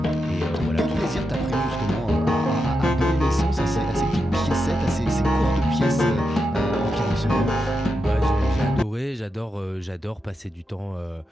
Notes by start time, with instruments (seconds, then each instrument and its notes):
Already playing: upright bass D#2
0.04 grand piano D#3 D#4 D#5, high bongo, high conga, high timbale, long guiro
0.23 high timbale
0.41 grand piano G3 G4 A#4, high bongo, high timbale, short guiro
0.54 high bongo
0.59 upright bass D#2, low conga, short guiro
0.78 grand piano D#3 D#4 D#5, high bongo, low conga, high timbale, long guiro
0.91 low bongo
0.97 upright bass A#1, grand piano G3 G4 A#4, low conga, high timbale
1.04 low bongo
1.15 upright bass G#1, low bongo, low conga, low timbale, short guiro
1.34 grand piano C3 C4 C5, low conga, high timbale, short guiro
1.41 low bongo
1.52 baritone saxophone C3, cowbell, high conga, low agogo, long guiro
1.71 grand piano C3 C4 C5, cowbell, high conga, low agogo
1.89 cowbell, high conga, short guiro
2.08 upright bass D#2, grand piano D#3 D#4 G#4, high conga, low agogo, short guiro
2.27 baritone saxophone D#3, cowbell, high conga, low conga, low agogo, long guiro
2.46 grand piano C3 C4 C5, high conga, low agogo
2.64 upright bass C#2, cowbell, high conga, low agogo, short guiro
2.83 grand piano C3 C4 C5, baritone saxophone F3, high conga, short guiro
3.01 grand piano C3 C4 C5, baritone saxophone F3, cowbell, low agogo, long guiro
3.20 baritone saxophone D#3, grand piano F3 F4 G#4, high conga, low agogo
3.39 cowbell, high conga, low agogo, short guiro
3.57 upright bass G#1, baritone saxophone C#3, grand piano F3 F4 G#4, cowbell, high conga, short guiro
3.76 cowbell, high conga, low agogo, long guiro
3.94 upright bass G1, grand piano F3 F4 G#4, high conga, low agogo
4.13 upright bass F1, cowbell, high conga, short guiro
4.32 grand piano C3 C4 C5, baritone saxophone D#3, high conga, low agogo, short guiro
4.50 baritone saxophone C3, cowbell, high conga, low agogo, long guiro
4.69 grand piano C3 C4 C5, cowbell, high conga, low agogo
4.88 cowbell, high conga, short guiro
5.06 upright bass C2, grand piano D#3 D#4 F4, high conga, low agogo, short guiro
5.24 baritone saxophone D#3, cowbell, high conga, low conga, low agogo, long guiro
5.43 grand piano C3 C4 C5, high conga, low conga, low agogo
5.61 upright bass D#2, cowbell, high conga, low agogo, short guiro
5.81 grand piano C#3 C#4 C#5, baritone saxophone F3, high conga, short guiro
5.99 grand piano C#3 C#4 C#5, baritone saxophone F3, cowbell, high conga, low agogo, long guiro
6.18 baritone saxophone D#3, grand piano G3 G4 A#4, high conga, low agogo
6.36 cowbell, high conga, low agogo, short guiro
6.55 upright bass A#1, baritone saxophone C#3, grand piano G3 G4 A#4, cowbell, high conga, short guiro
6.73 cowbell, high conga, high timbale, low agogo, long guiro
6.86 high timbale
6.92 upright bass A#1, grand piano G3 G4 A#4, high conga, low agogo
6.99 high timbale
7.10 upright bass G#1, cowbell, high conga, short guiro
7.24 low timbale
7.30 grand piano C3 C4 C5, baritone saxophone D#3, high conga, low agogo, short guiro
7.36 low timbale
7.48 baritone saxophone C3, cowbell, high conga, low agogo, long guiro
7.67 grand piano C3 C4 C5, cowbell, high conga, low agogo
7.85 cowbell, high conga, short guiro
8.04 upright bass C2, grand piano D#3 D#4 G#4, high conga, low agogo, short guiro
8.22 baritone saxophone D#3, cowbell, high conga, low conga, low agogo, long guiro
8.41 grand piano C3 C4 C5, high conga, low agogo
8.59 upright bass C#2, cowbell, high conga, low timbale, low agogo, short guiro
8.78 grand piano C3 C4, baritone saxophone F3, high conga, short guiro